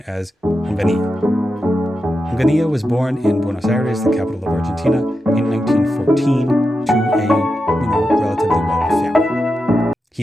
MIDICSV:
0, 0, Header, 1, 2, 480
1, 0, Start_track
1, 0, Key_signature, 3, "major"
1, 0, Tempo, 402685
1, 507, Time_signature, 4, 2, 24, 8
1, 11839, End_track
2, 0, Start_track
2, 0, Title_t, "Honky-tonk piano"
2, 0, Program_c, 0, 3
2, 515, Note_on_c, 0, 40, 48
2, 534, Note_on_c, 0, 56, 46
2, 741, Control_c, 0, 64, 127
2, 895, Note_off_c, 0, 40, 0
2, 906, Note_off_c, 0, 56, 0
2, 987, Note_on_c, 0, 42, 57
2, 1001, Control_c, 0, 64, 0
2, 1006, Note_on_c, 0, 57, 58
2, 1370, Note_off_c, 0, 42, 0
2, 1382, Note_off_c, 0, 57, 0
2, 1461, Note_on_c, 0, 44, 58
2, 1485, Note_on_c, 0, 59, 49
2, 1846, Note_off_c, 0, 44, 0
2, 1861, Note_off_c, 0, 59, 0
2, 1938, Note_on_c, 0, 42, 51
2, 1961, Note_on_c, 0, 57, 52
2, 2325, Note_off_c, 0, 42, 0
2, 2338, Note_off_c, 0, 57, 0
2, 2422, Note_on_c, 0, 40, 52
2, 2662, Control_c, 0, 64, 127
2, 2831, Note_off_c, 0, 40, 0
2, 2889, Note_on_c, 0, 56, 35
2, 2901, Note_on_c, 0, 62, 40
2, 2903, Note_on_c, 0, 64, 43
2, 2917, Control_c, 0, 64, 0
2, 3157, Note_off_c, 0, 56, 0
2, 3166, Note_off_c, 0, 62, 0
2, 3167, Note_off_c, 0, 64, 0
2, 3376, Note_on_c, 0, 47, 53
2, 3787, Note_off_c, 0, 47, 0
2, 3862, Note_on_c, 0, 62, 39
2, 3865, Note_on_c, 0, 56, 46
2, 3873, Note_on_c, 0, 64, 45
2, 4126, Note_off_c, 0, 62, 0
2, 4128, Note_off_c, 0, 56, 0
2, 4135, Note_off_c, 0, 64, 0
2, 4338, Note_on_c, 0, 45, 67
2, 4572, Control_c, 0, 64, 127
2, 4748, Note_off_c, 0, 45, 0
2, 4831, Note_on_c, 0, 57, 45
2, 4832, Note_on_c, 0, 61, 42
2, 4838, Note_on_c, 0, 64, 45
2, 4842, Control_c, 0, 64, 0
2, 5093, Note_off_c, 0, 57, 0
2, 5094, Note_off_c, 0, 61, 0
2, 5098, Note_off_c, 0, 64, 0
2, 5315, Note_on_c, 0, 40, 61
2, 5718, Note_off_c, 0, 40, 0
2, 5787, Note_on_c, 0, 61, 48
2, 5788, Note_on_c, 0, 57, 50
2, 5798, Note_on_c, 0, 64, 50
2, 6050, Note_off_c, 0, 61, 0
2, 6051, Note_off_c, 0, 57, 0
2, 6059, Note_off_c, 0, 64, 0
2, 6268, Note_on_c, 0, 45, 64
2, 6290, Note_on_c, 0, 61, 58
2, 6470, Control_c, 0, 64, 127
2, 6650, Note_off_c, 0, 45, 0
2, 6664, Note_off_c, 0, 61, 0
2, 6749, Note_on_c, 0, 47, 59
2, 6760, Control_c, 0, 64, 0
2, 6770, Note_on_c, 0, 62, 66
2, 7131, Note_off_c, 0, 47, 0
2, 7144, Note_off_c, 0, 62, 0
2, 7238, Note_on_c, 0, 49, 57
2, 7260, Note_on_c, 0, 64, 57
2, 7617, Note_off_c, 0, 49, 0
2, 7630, Note_off_c, 0, 64, 0
2, 7721, Note_on_c, 0, 47, 59
2, 7742, Note_on_c, 0, 62, 58
2, 8099, Note_off_c, 0, 47, 0
2, 8112, Note_off_c, 0, 62, 0
2, 8208, Note_on_c, 0, 45, 52
2, 8211, Note_on_c, 0, 78, 68
2, 8228, Note_on_c, 0, 66, 47
2, 8417, Control_c, 0, 64, 127
2, 8476, Note_off_c, 0, 66, 0
2, 8487, Note_off_c, 0, 78, 0
2, 8493, Note_on_c, 0, 76, 50
2, 8513, Note_on_c, 0, 64, 33
2, 8606, Note_off_c, 0, 45, 0
2, 8673, Note_off_c, 0, 64, 0
2, 8675, Note_off_c, 0, 76, 0
2, 8682, Control_c, 0, 64, 0
2, 8691, Note_on_c, 0, 57, 30
2, 8692, Note_on_c, 0, 61, 36
2, 8699, Note_on_c, 0, 85, 69
2, 8701, Note_on_c, 0, 64, 35
2, 8703, Note_on_c, 0, 73, 54
2, 8714, Note_on_c, 0, 81, 53
2, 8948, Note_off_c, 0, 57, 0
2, 8948, Note_off_c, 0, 61, 0
2, 8955, Note_off_c, 0, 64, 0
2, 9132, Note_off_c, 0, 73, 0
2, 9138, Note_off_c, 0, 81, 0
2, 9144, Note_on_c, 0, 40, 52
2, 9155, Note_on_c, 0, 83, 61
2, 9163, Note_off_c, 0, 85, 0
2, 9164, Note_on_c, 0, 71, 57
2, 9424, Note_off_c, 0, 71, 0
2, 9439, Note_off_c, 0, 83, 0
2, 9450, Note_on_c, 0, 81, 71
2, 9471, Note_on_c, 0, 69, 48
2, 9553, Note_off_c, 0, 40, 0
2, 9632, Note_off_c, 0, 69, 0
2, 9634, Note_off_c, 0, 81, 0
2, 9649, Note_on_c, 0, 61, 41
2, 9652, Note_on_c, 0, 57, 33
2, 9657, Note_on_c, 0, 80, 64
2, 9662, Note_on_c, 0, 64, 42
2, 9669, Note_on_c, 0, 68, 49
2, 9907, Note_off_c, 0, 61, 0
2, 9909, Note_off_c, 0, 57, 0
2, 9916, Note_off_c, 0, 64, 0
2, 9947, Note_off_c, 0, 68, 0
2, 9961, Note_off_c, 0, 80, 0
2, 9988, Note_on_c, 0, 81, 63
2, 9995, Note_on_c, 0, 69, 48
2, 10121, Note_off_c, 0, 69, 0
2, 10126, Note_on_c, 0, 40, 57
2, 10127, Note_off_c, 0, 81, 0
2, 10138, Note_on_c, 0, 83, 67
2, 10147, Note_on_c, 0, 71, 46
2, 10149, Note_on_c, 0, 80, 52
2, 10316, Control_c, 0, 64, 127
2, 10486, Note_off_c, 0, 71, 0
2, 10486, Note_off_c, 0, 80, 0
2, 10506, Note_off_c, 0, 83, 0
2, 10507, Note_on_c, 0, 81, 59
2, 10526, Note_off_c, 0, 40, 0
2, 10594, Note_off_c, 0, 81, 0
2, 10600, Note_on_c, 0, 56, 34
2, 10600, Note_on_c, 0, 62, 33
2, 10601, Control_c, 0, 64, 0
2, 10601, Note_on_c, 0, 80, 69
2, 10607, Note_on_c, 0, 65, 30
2, 10621, Note_on_c, 0, 68, 50
2, 10860, Note_off_c, 0, 56, 0
2, 10860, Note_off_c, 0, 62, 0
2, 10865, Note_off_c, 0, 65, 0
2, 10873, Note_off_c, 0, 68, 0
2, 10883, Note_off_c, 0, 80, 0
2, 10906, Note_on_c, 0, 76, 76
2, 10914, Note_on_c, 0, 71, 51
2, 10920, Note_on_c, 0, 64, 55
2, 11081, Note_on_c, 0, 47, 49
2, 11483, Note_off_c, 0, 47, 0
2, 11541, Note_on_c, 0, 46, 58
2, 11543, Note_on_c, 0, 34, 66
2, 11808, Note_off_c, 0, 71, 0
2, 11810, Note_off_c, 0, 64, 0
2, 11839, Note_off_c, 0, 34, 0
2, 11839, Note_off_c, 0, 46, 0
2, 11839, Note_off_c, 0, 76, 0
2, 11839, End_track
0, 0, End_of_file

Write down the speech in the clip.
as Onganía. Onganía was born in Buenos Aires, the capital of Argentina, in 1914 to a, you know, relatively well-off family. He